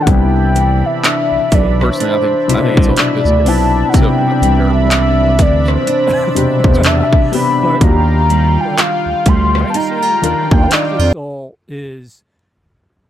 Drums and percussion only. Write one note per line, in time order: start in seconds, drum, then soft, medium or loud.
0.07 kick loud
0.07 closed hi-hat medium
0.56 closed hi-hat medium
1.04 clap loud
1.04 closed hi-hat medium
1.52 kick medium
1.52 closed hi-hat medium
1.81 cross-stick medium
2.00 closed hi-hat medium
2.49 closed hi-hat medium
2.77 kick loud
2.97 clap loud
2.97 closed hi-hat medium
3.46 open hi-hat medium
3.94 kick loud
3.94 closed hi-hat medium
4.43 closed hi-hat medium
4.91 clap loud
4.91 closed hi-hat medium
5.39 kick medium
5.39 closed hi-hat medium
5.68 cross-stick medium
5.87 closed hi-hat medium
6.36 closed hi-hat medium
6.64 kick loud
6.83 clap loud
6.83 closed hi-hat medium
7.13 kick medium
7.33 open hi-hat medium
7.81 kick loud
7.81 closed hi-hat medium
8.30 closed hi-hat medium
8.78 clap loud
8.78 closed hi-hat medium
9.26 kick medium
9.26 closed hi-hat medium
9.55 cross-stick medium
9.74 closed hi-hat medium
10.24 closed hi-hat medium
10.51 kick loud
10.71 clap loud
10.71 closed hi-hat medium